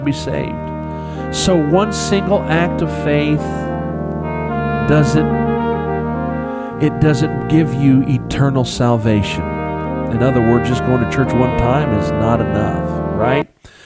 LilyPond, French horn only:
\new Staff \with { instrumentName = "French horn" } { \time 4/4 \key ees \major \tempo 4 = 107 r2 c'8 bes4. | c'8 c'8 bes8 a8 g8 f8 g8 a8 | bes2. c'4 | bes2.~ bes8 r8 |
g8 aes8 bes8 c'8 bes4 aes8 g8 | c'8 bes8 a4 g8 f8 g8 a8 | }